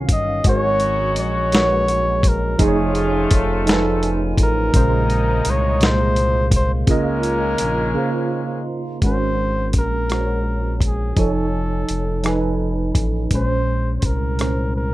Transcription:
Already playing: C2 D#3 F#3 C#4 F#4 F5
0.09 G1, kick, closed hi-hat
0.13 D#5
0.44 G#1 G#3 C#4 D#4 F#4, kick, closed hi-hat
0.48 A#4 C5 C#5
0.55 C#5
0.80 closed hi-hat
1.16 A#1, closed hi-hat
1.21 C#5
1.52 G#3 F#4 A#4, snare, closed hi-hat
1.56 B4
1.63 C#5
1.88 closed hi-hat
2.23 kick, closed hi-hat
2.28 A#4
2.57 F1 F3 A3 C#4 D#4 F4 G#4 G#5, kick, closed hi-hat
2.62 G#4 C5
2.68 C#5
2.95 closed hi-hat
3.31 F1, kick, closed hi-hat
3.36 A4
3.65 F3 D#4 A4 G#5, snare, closed hi-hat
3.69 A4 B4
4.03 closed hi-hat
4.38 A1, kick, closed hi-hat
4.43 A#4
4.72 A#1 A#2 C3 C#3 G#3 A#3 D#4 F4, kick, closed hi-hat
4.76 C5
5.10 closed hi-hat
5.45 C2, closed hi-hat
5.50 C#5
5.79 A#2 G#3 A#3, snare, closed hi-hat
5.83 C5
6.16 closed hi-hat
6.51 kick, closed hi-hat
6.56 C5
6.87 C#2 C#3 G#3 A#3 C#4 D#4 F4, kick, closed hi-hat
6.91 A#4 D#5
7.23 closed hi-hat
7.58 A#1, closed hi-hat
7.94 C#3 A#3 F4 C5
9.02 G#1 G#3 F#4 A#4 C5, kick, closed hi-hat
9.06 C#4
9.73 A#1, kick, closed hi-hat
9.78 A#4
10.10 G#3 F#4 A#4, cross-stick, closed hi-hat
10.14 C5
10.21 C#5
10.81 kick, closed hi-hat
10.86 G#4
11.16 F1 F3 D#4 A4 C#5 G#5, kick, closed hi-hat
11.21 A4
11.89 F1, closed hi-hat
12.23 F3 D#4 A4 G#5, cross-stick, closed hi-hat
12.27 B4
12.95 A1, kick, closed hi-hat
13.31 A#1 A#2 G#3 C#4, kick, closed hi-hat
13.35 C5
14.00 C2 C5, kick, closed hi-hat
14.06 A#4
14.37 A#2 G#3 C#4 C5, cross-stick, closed hi-hat
14.76 A#4

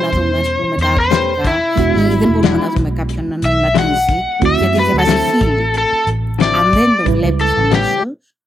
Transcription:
Already playing: B2 G3 C#4 E4 C5
0.13 E2, kick, closed hi-hat
0.46 closed hi-hat
0.63 muted fingered electric bass stroke
0.77 E2, closed hi-hat
0.82 C5
0.97 C5, kick
1.11 A3 C#4 G4 B4, snare, closed hi-hat
1.45 E4, kick, closed hi-hat
1.76 E1 G#3 B3 D4 F#4, kick, closed hi-hat
1.95 G#1, snare
2.11 closed hi-hat
2.28 E1
2.43 E3 G#3 D4 F#4, snare, closed hi-hat
2.76 B1, kick, closed hi-hat
3.09 closed hi-hat
3.28 muted fingered electric bass stroke
3.42 B1 E5, closed hi-hat
3.74 E3 G#3 D4 F#4, snare, closed hi-hat
3.79 F#5
4.09 kick, closed hi-hat
4.40 D2 A3 C4 E4 F#4, kick, closed hi-hat
4.46 E5
4.60 F#2, snare
4.75 snare, closed hi-hat
4.79 B4
4.94 D2
4.99 A4
5.07 D3 F#3 C4 E4, snare, closed hi-hat
5.28 snare
5.41 A1, kick, closed hi-hat
5.74 A4, closed hi-hat
5.92 muted fingered electric bass stroke
6.07 A1, closed hi-hat
6.39 D3 F#3 C4 E4 D5, snare, closed hi-hat
6.73 kick, closed hi-hat
7.04 A1 C#3 G3 E4 B4, kick, closed hi-hat
7.24 C#2
7.39 A4, closed hi-hat
7.57 A1
7.71 A2 G3 B3 C#4 G4, snare, closed hi-hat

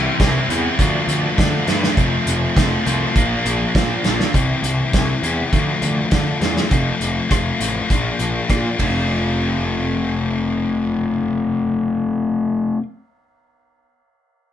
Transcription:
Already playing: E3 G3 C4 E4 G4
0.20 C2 E3 G3 C4 E4 G4, kick, snare, closed hi-hat
0.49 E2 E3 G3 C4 E4 G4, closed hi-hat
0.79 D2 F3 A3 D4 F4, kick, closed hi-hat
1.07 D2, closed hi-hat
1.37 D3 F3 A3 D4 F4, kick, snare, closed hi-hat
1.67 G2 F3 A3 D4 F4, snare, closed hi-hat
1.83 snare
1.97 F1 F3 A3 C4 F4, kick, closed hi-hat
2.26 F1, closed hi-hat
2.56 F1 F3 A3 C4 F4, kick, snare, closed hi-hat
2.85 C2 F3 A3 C4 F4, closed hi-hat
3.15 A#1 F3 A#3 D4 F4, kick, closed hi-hat
3.45 A#1, closed hi-hat
3.75 A#2 F3 A#3 D4 F4, kick, snare, closed hi-hat
4.04 A#1 F3 A#3 D4 F4, snare, closed hi-hat
4.20 snare
4.33 C2 E3 C4 E4 G4, kick, closed hi-hat
4.63 C2, closed hi-hat
4.93 C2 E3 C4 E4 G4, kick, snare, closed hi-hat
5.22 E2 E3 C4 E4 G4, closed hi-hat
5.52 D2 F3 A3 D4 F4, kick, closed hi-hat
5.82 D2, closed hi-hat
6.11 D3 F3 A3 D4 F4, kick, snare, closed hi-hat
6.41 E2 F3 A3 D4 F4, snare, closed hi-hat
6.57 snare
6.70 F1 F3 A3 C4 F4, kick, closed hi-hat
7.00 F1, closed hi-hat
7.30 F1 F3 A3 C4 F4, kick, cross-stick, closed hi-hat
7.60 A1 F3 A3 C4 F4, closed hi-hat
7.89 A#1 F3 A#3 D4 F4, kick, closed hi-hat
8.19 A#1, closed hi-hat
8.49 A#2 F3 A#3 D4 F4, kick, cross-stick, closed hi-hat
8.77 F1 A3 C4 F4, kick, ride

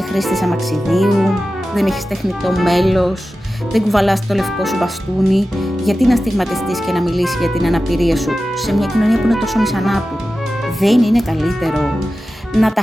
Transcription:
Already playing: D2 F#2
0.00 F#4
0.07 hi-hat pedal, ride
0.23 A2 B3 C4 E4 F#4 A4, ride
0.33 A2, kick, ride
0.49 B3 C4 E4 F#4
0.59 hi-hat pedal, ride
0.75 ride
0.85 A2 C#3 G3 B3 C#4 F#4 C#5, kick, ride
1.01 B2 B4
1.11 A2 A4, hi-hat pedal, ride
1.26 G#2 G#4, ride
1.36 E2 G2 G4, kick, ride
1.52 F#2 F#4
1.63 E2 E4, hi-hat pedal, ride
1.78 D2 D4, ride
1.88 A1 C#2 C#4, kick, ride
2.15 hi-hat pedal, ride
2.30 G2 G4, ride
2.40 E1, kick, ride
2.55 A2 G3 B3 C#4 F#4 A4, kick, ride
2.66 hi-hat pedal
2.74 C#2
2.81 A2, high tom
2.92 D2, kick, crash
3.18 hi-hat pedal, ride
3.33 A2, ride
3.44 A2, kick, ride
3.60 F#3 B3 C4 E4
3.71 A#2, hi-hat pedal, ride
3.86 ride
3.96 A2, kick, ride
4.22 hi-hat pedal, ride
4.38 G2 A#2 G4, snare, ride
4.48 E2
4.63 A2 G3 B3 C#4 F#4 A4
4.74 hi-hat pedal, ride
4.90 ride
5.00 C#2, kick, ride
5.26 B1, hi-hat pedal, ride
5.42 ride
5.51 E2 G3 B3 C#4 F#4, kick, ride
5.79 hi-hat pedal, ride
5.94 ride
6.03 A1 G3 B3 C#4 F#4, kick, ride
6.30 hi-hat pedal, ride
6.45 G2 G4, muted upright bass stroke, snare, ride
6.55 E2 G3 B3 C#4 F#4
6.72 A2 A4
6.82 hi-hat pedal, ride
7.08 B1, kick, ride
7.23 C3 C5
7.33 A#1 B2 B4, hi-hat pedal, ride
7.59 F#1 A3 C#4 D4 F#4, kick, ride
7.86 hi-hat pedal, ride
8.02 ride
8.11 B1 A3 C#4 D4 F#4, kick, ride
8.27 C3 C5
8.37 B2 B4, hi-hat pedal, ride
8.53 ride
8.64 F#1 A3 C#4 D4 A4, kick, ride
8.80 G2 G4
8.90 F#2 F#4, hi-hat pedal, ride
9.05 muted upright bass stroke, ride
9.15 E1 G#3 C#4 D4 F#4, kick, ride
9.31 B2 B4
9.42 A2 A4, hi-hat pedal, ride
9.58 B2 B4
9.68 B1 G#3 C#4 D4 F#4, kick, ride
9.77 snare
9.84 G2 G4, snare
9.93 E2 E4, hi-hat pedal, ride
10.19 A1, kick, ride
10.35 C#3 C#5
10.46 C3 C5, hi-hat pedal, ride
10.61 C#3 C#5, ride
10.71 E1, snare
10.86 G#3 C#4 D4 F#4, snare
10.98 snare, hi-hat pedal
11.13 A#1, snare
11.23 A1, kick, crash
11.39 F#4, kick, ride
11.49 B1, hi-hat pedal
11.66 A4, ride
11.76 C#2, kick, ride
11.92 G3 B3 C#4 F#4
12.02 F#2, kick, hi-hat pedal, ride
12.18 muted upright bass stroke, ride
12.28 D2, kick, ride
12.43 F#4, muted upright bass stroke, kick
12.54 B1, kick, hi-hat pedal, ride
12.69 ride

